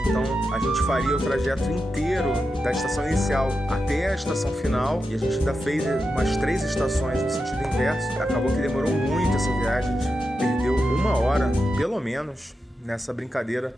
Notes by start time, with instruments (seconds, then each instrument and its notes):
Already playing: flute B5
0.04 upright bass A1, nylon-string guitar A3 C#4 G4 A#4, kick, cross-stick, snare, shaker
0.09 flute A5
0.24 snare, shaker
0.28 flute A#5
0.42 snare, shaker
0.49 flute C#6
0.61 nylon-string guitar C#4 G4 A#4, kick, cross-stick, snare, shaker
0.66 flute D6
0.80 upright bass E2, nylon-string guitar E3, kick, snare, shaker
0.88 flute C#6
0.99 upright bass A1, snare, shaker
1.05 flute E6
1.18 upright bass D2, nylon-string guitar C4 G4 B4, snare, shaker
1.31 mid tom
1.38 upright bass D2, shaker
1.44 floor tom
1.56 upright bass G1, nylon-string guitar G3 D4 F#4, kick, snare, shaker
1.60 nylon-string guitar B4
1.76 snare, shaker
1.95 cross-stick, snare, shaker
2.01 flute G5
2.15 nylon-string guitar D4 F#4 B4, kick, snare, shaker
2.20 flute F5
2.34 upright bass D2, nylon-string guitar D3, kick, snare, shaker
2.40 flute F#5
2.54 upright bass D2, flute G5, snare, shaker
2.72 nylon-string guitar D4 F#4 B4, cross-stick, snare, shaker
2.77 flute A5
2.92 upright bass G1, kick, snare, shaker
2.96 flute F#5
3.11 upright bass G1, nylon-string guitar G3 D4 B4, kick, cross-stick, snare, shaker
3.16 flute G5
3.30 snare, shaker
3.49 snare, shaker
3.68 nylon-string guitar D4 B4, kick, cross-stick, snare, shaker
3.87 upright bass D2, nylon-string guitar D3, kick, snare, shaker
4.06 upright bass D2, snare, shaker
4.25 upright bass G#1, nylon-string guitar D4 F4 B4, cross-stick, snare, shaker
4.45 upright bass E2, kick, snare, shaker
4.64 upright bass A1, nylon-string guitar A3 D4 G4 C5, kick, snare, shaker
4.84 snare, shaker
5.02 cross-stick, snare, shaker
5.21 nylon-string guitar D4 G4 C5, kick, snare, shaker
5.40 upright bass E2, nylon-string guitar E3, kick, snare, shaker
5.59 upright bass E2, snare, shaker
5.78 nylon-string guitar D4 G4 C5, cross-stick, snare, shaker
5.85 flute E5
5.98 upright bass A1, kick, snare, shaker
6.03 flute F#5
6.17 upright bass A1, nylon-string guitar A3 D4 G4 C5, kick, cross-stick, snare, shaker
6.24 flute G5
6.37 snare, shaker
6.55 snare, shaker
6.61 flute D5
6.75 nylon-string guitar D4 G4 C5, kick, cross-stick, snare, shaker
6.94 upright bass E2, nylon-string guitar E3, kick, snare, shaker
7.01 flute E5
7.14 upright bass E2, nylon-string guitar D4 G4 C5, snare, shaker
7.34 cross-stick, snare, shaker
7.40 flute F#5
7.52 upright bass A1, kick, snare, shaker
7.57 flute G5
7.71 upright bass A1, nylon-string guitar A3 C4 F#4 B4, kick, snare, shaker
7.78 flute A5
7.90 snare, shaker
8.10 cross-stick, snare, shaker
8.17 flute C5
8.29 nylon-string guitar C4 F#4 B4, kick, snare, shaker
8.47 upright bass A1, nylon-string guitar A3, kick, snare, shaker
8.55 flute D5
8.67 upright bass A1, snare, shaker
8.85 upright bass G#1, nylon-string guitar C4 D#4 G4, cross-stick, snare, shaker
8.91 flute G#5
9.05 upright bass G#1, kick, snare, shaker
9.10 flute A#5
9.24 upright bass G1, nylon-string guitar G3 B3 D4 F#4, kick, cross-stick, snare, shaker
9.30 flute B5
9.43 snare, shaker
9.62 snare, shaker
9.68 flute F#5
9.81 nylon-string guitar B3 D4, kick, cross-stick, snare, shaker
10.00 upright bass D2, nylon-string guitar D3, kick, snare, shaker
10.05 flute G5
10.20 upright bass D2, snare, shaker
10.38 nylon-string guitar B3 D4 F#4, cross-stick, snare, shaker
10.43 flute A5
10.58 upright bass B1, flute B5, kick, snare, shaker
10.77 upright bass C2, nylon-string guitar C3 B3 E4 G4, kick, snare, shaker
10.82 flute C6
10.96 snare, shaker
11.15 cross-stick, snare, shaker
11.20 flute G5
11.34 nylon-string guitar B3 E4 G4, kick, snare, shaker
11.53 nylon-string guitar G2, upright bass G2, kick, snare, shaker
11.58 flute B5
11.73 upright bass G2, snare, shaker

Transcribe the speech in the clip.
Então a gente faria o trajeto inteiro da estação inicial até a estação final e a gente ainda fez umas três estações no sentido inverso. Acabou que demorou muito essa viagem, a gente perdeu uma hora, pelo menos, nessa brincadeira